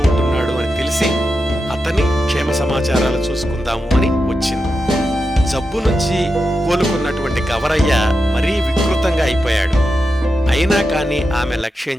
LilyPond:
<<
  \new Staff \with { instrumentName = "Violin" } { \time 4/4 \key c \major \tempo 4 = 62 e''2 d''8 c''4. | c''8 g''4. f''4 d''4 | e''2 d''8 c''8 c''4 | }
  \new Staff \with { instrumentName = "Grand piano" } { \time 4/4 \key c \major <d' f' a' c''>4 <d' f' a' c''>4 <d' f' a' c''>8 <d' f' a' d''>8 <d' f' a' d''>4 | <c' e' g' c''>4 <c' e' g' d''>4 <d' f' g' b'>8 <d' f' g' b'>8 <d' f' g' a'>4 | <d' e' g' c''>4 <d' e' g' c''>4 <d' e' g' c''>8 <d' e' g' c''>8 <d' e' g' d''>4 | }
  \new Staff \with { instrumentName = "Grand piano" } { \clef bass \time 4/4 \key c \major a,4. r2 r8 | <g, g>4. r8 <g, d>4. r8 | g,4. r2 r8 | }
  \new Staff \with { instrumentName = "Sub bass" } { \clef bass \time 4/4 \key c \major d,8. d,4~ d,16 d,4 a,,8 d,,8 | g,,8. g,,4~ g,,16 g,,2 | c,8. c,4~ c,16 c,4 g,,8 a,,8 | }
  \new DrumStaff \with { instrumentName = "Drums" } \drummode { \time 4/4 <bd tomfh>4 sn8 tomfh8 <bd tomfh>8. tomfh16 sn8 tomfh8 | <bd tomfh>8. tomfh16 sn8 <bd tomfh>8 <bd tomfh>4 sn8 tomfh8 | <bd tomfh>4 sn8 tomfh8 <bd tomfh>8. tomfh16 sn8 tomfh8 | }
>>